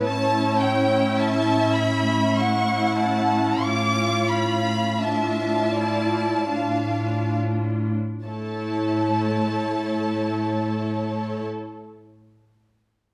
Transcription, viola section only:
0.07 C#4 E4
2.38 C#4 E4
3.65 F4
5.01 D4 F4
5.75 E4
6.53 D4 F4
8.25 A3 E4

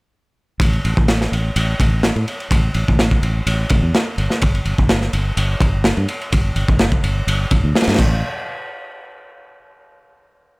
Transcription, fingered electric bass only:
0.60 A1
0.85 A1
0.97 A1
1.32 A1
1.56 A1
1.80 A1
2.16 A2
2.51 A1
2.75 A1
2.88 A1
3.23 A1
3.46 A1
3.70 A1
3.83 E2
4.18 G1
4.42 G1
4.65 G1
4.78 G1
5.13 G1
5.37 G1
5.60 G1
5.97 G2
6.33 G1
6.56 G1
6.68 G1
7.03 G1
7.27 G1
7.51 G1
7.64 D2
7.88 G2
7.99 A1

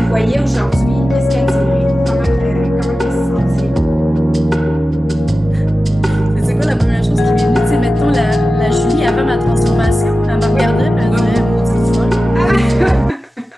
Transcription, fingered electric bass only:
Already playing: A#1
0.35 C2
0.72 C2
3.38 C2
3.76 D#2
5.28 G#1
6.42 A#1
6.80 A#1
9.46 A#1
9.84 G#1
10.80 A#1
11.36 A#1
12.50 C2
12.87 C2

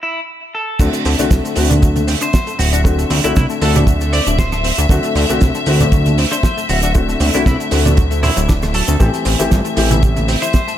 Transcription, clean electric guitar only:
0.03 E4
0.55 A4
2.22 C5
2.59 F#4
2.73 F#4
3.24 E4
3.37 E4
3.62 A4
4.13 D5
4.39 C5
6.32 C5
6.70 F#4
6.84 F#4
7.34 E4
7.47 E4
8.23 E4
8.74 A4
10.42 C5

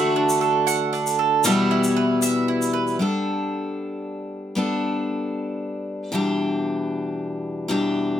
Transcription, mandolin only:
Already playing: A3 F#5
0.16 D4
0.41 A4
0.67 F#5
0.93 D4
1.19 A4
1.45 G3 E5
1.71 E4
1.96 B4
2.22 E5
2.48 E4
2.73 B4

